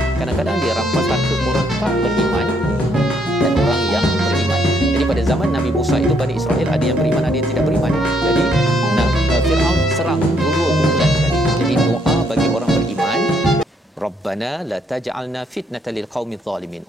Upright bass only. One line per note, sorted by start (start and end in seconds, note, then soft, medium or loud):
0.00 0.13 C2 medium
0.15 0.30 E2 medium
0.31 1.03 F2 medium
1.09 1.52 C2 medium
1.55 2.27 A#1 medium
2.33 2.62 F2 medium
2.64 2.78 C2 medium
2.79 3.51 A#1 medium
3.56 4.00 F2 medium
4.03 4.75 F#2 medium
4.81 5.09 C#2 medium
5.11 5.25 C#2 medium
5.26 5.98 D#2 medium
6.04 6.47 A#1 loud
6.50 7.22 F1 medium
7.27 7.56 A1 medium
7.59 7.73 A1 medium
7.74 8.46 A#1 medium
8.51 8.94 A#2 loud
8.98 9.70 C2 loud
9.75 10.18 G2 loud
10.22 10.93 F2 medium
10.99 11.42 C2 loud
11.45 11.73 A#1 medium
11.75 11.87 A#1 medium
12.06 12.18 A#1 loud
12.36 12.48 A#1 medium
12.68 12.80 A#1 medium
13.44 13.63 G#1 loud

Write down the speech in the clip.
Kadang-kadang dia rampas harta orang tak beriman dan orang yang beriman. Jadi pada zaman Nabi Musa itu Bani Israel ada yang beriman ada yang tidak beriman. Jadi uh, Firaun serang dua-dua kumpulan sekali. Jadi doa bagi orang beriman Rabbana la taj'alna fitnatan lil qaumil zalimin.